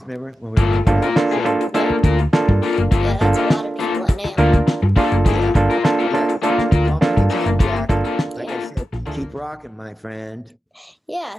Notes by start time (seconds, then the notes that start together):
0.57 G1 A#3 F4 A4, kick, closed hi-hat
0.73 closed hi-hat
0.87 G1 A#3 D4 F4 A4, muted overdriven electric guitar stroke, kick, closed hi-hat
1.02 A#3 F4 A#4, closed hi-hat
1.16 A#3 D4 F4 A4, muted overdriven electric guitar stroke, snare
1.31 A#3 F4 A4, closed hi-hat
1.45 A#3 D4 F4 A4, muted overdriven electric guitar stroke, closed hi-hat
1.61 muted overdriven electric guitar stroke, closed hi-hat
1.74 A#3 D4 F4 A4, closed hi-hat
1.90 muted fingered electric bass stroke, muted overdriven electric guitar stroke
2.04 D2 A#3 F4 A#4, kick, closed hi-hat
2.19 muted overdriven electric guitar stroke, closed hi-hat
2.33 A#3 D4 F4 A4, snare
2.49 G2, muted overdriven electric guitar stroke, kick
2.63 A#3 F4 A4, open hi-hat
2.78 F#1, muted overdriven electric guitar stroke, closed hi-hat
2.91 G1 A#3 F4 A4, kick, closed hi-hat
3.07 muted overdriven electric guitar stroke, closed hi-hat
3.21 G1 A#3 D4 F4 A4, muted overdriven electric guitar stroke, closed hi-hat
3.36 A#3 F4 A4, closed hi-hat
3.49 muted overdriven electric guitar stroke, snare
3.79 A#3 F4 A4, closed hi-hat
3.95 muted overdriven electric guitar stroke, closed hi-hat
4.09 muted overdriven electric guitar stroke, kick, closed hi-hat
4.24 muted overdriven electric guitar stroke, muted fingered electric bass stroke, snare, closed hi-hat
4.38 D2 A#3 D4 F4 A4 A#4, closed hi-hat
4.53 muted overdriven electric guitar stroke, kick, closed hi-hat
4.67 muted overdriven electric guitar stroke, snare
4.82 G2, muted overdriven electric guitar stroke
4.96 A#3 D4 F4 G#4 A4, kick, open hi-hat
5.04 A4
5.12 F#1, muted overdriven electric guitar stroke, closed hi-hat
5.25 G1 A#3 F4 A4, kick, closed hi-hat
5.42 closed hi-hat
5.55 G1 A#3 D4 F4 A4, muted overdriven electric guitar stroke, kick, closed hi-hat
5.70 A#3 F4 A#4, closed hi-hat
5.84 A#3 D4 F4 A4, muted overdriven electric guitar stroke, snare
5.99 A#3 F4 A4, closed hi-hat
6.13 A#3 D4 F4 A4, muted overdriven electric guitar stroke, closed hi-hat
6.29 muted overdriven electric guitar stroke, closed hi-hat
6.42 A3 A#3 D4 F4 A4, closed hi-hat
6.50 A#3
6.58 muted overdriven electric guitar stroke, muted fingered electric bass stroke, snare, closed hi-hat
6.72 D2 A#3 F4 A#4, kick, closed hi-hat
6.88 muted overdriven electric guitar stroke, closed hi-hat
7.01 A#3 D4 F4 A4, snare
7.17 G2, muted overdriven electric guitar stroke, kick, closed hi-hat
7.30 A#3 F4 A4, open hi-hat
7.46 F#1, muted overdriven electric guitar stroke, closed hi-hat
7.59 G1 A#3 F4 A4, kick, closed hi-hat
7.75 muted overdriven electric guitar stroke, closed hi-hat
7.89 G1 A#3 D4 F4 A4, muted overdriven electric guitar stroke, kick, closed hi-hat
8.04 A#3 F4 A4, closed hi-hat
8.18 muted overdriven electric guitar stroke, snare
8.34 closed hi-hat
8.48 A#3 F4 A4, closed hi-hat
8.64 muted overdriven electric guitar stroke, closed hi-hat
8.77 muted overdriven electric guitar stroke, kick, closed hi-hat
8.93 A#1, muted overdriven electric guitar stroke, snare, closed hi-hat
9.06 D2 A#3 D4 F4 A4, closed hi-hat
9.21 D2, muted overdriven electric guitar stroke, kick, closed hi-hat
9.35 C2, muted overdriven electric guitar stroke, snare
9.51 A#1, muted overdriven electric guitar stroke, closed hi-hat
9.65 A#3 D4 F4 A4, kick, open hi-hat
9.80 A#1, muted overdriven electric guitar stroke, closed hi-hat